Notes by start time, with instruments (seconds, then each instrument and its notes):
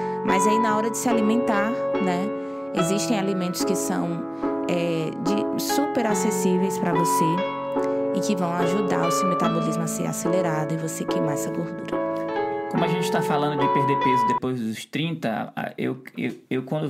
Already playing: sub bass F#1, grand piano F#3, harp A4
0.27 grand piano C#4 F#4 A4, harp B4
0.67 sub bass F#1
1.10 grand piano C#4 F#4 A4, harp C#5
1.51 sub bass F#1, harp C#5
1.94 grand piano C#4 F#4 A4, harp C#5
2.34 sub bass D1
2.76 sub bass E1, grand piano E3, harp E5
3.60 grand piano C#4 E4 G#4
4.01 sub bass E1
4.43 grand piano C#4 E4 G#4
4.84 sub bass E1
5.25 grand piano C#4 E4 G#4
5.67 sub bass E1, harp G#4
6.08 sub bass F#1, grand piano F#3, harp A4
6.92 grand piano C#4 F#4 A4, harp B4
7.33 sub bass F#1
7.37 harp C#5
7.75 grand piano C#4 F#4 A4
8.17 sub bass F#1
8.58 grand piano C#3 F#4 A4, harp C#5
9.00 sub bass G#1, harp D5
9.42 sub bass A1, grand piano A3, harp E5
10.25 grand piano E4 A4 C#5
10.67 sub bass A1
11.08 grand piano E4 A4 C#5
11.50 sub bass A1
11.92 grand piano E4 C#5
12.28 harp A4
12.33 sub bass E1, harp G#4
12.75 sub bass F#1, grand piano F#3, harp A4
13.58 grand piano F#4 A4 C#5, harp B4
14.00 sub bass F#1, harp B4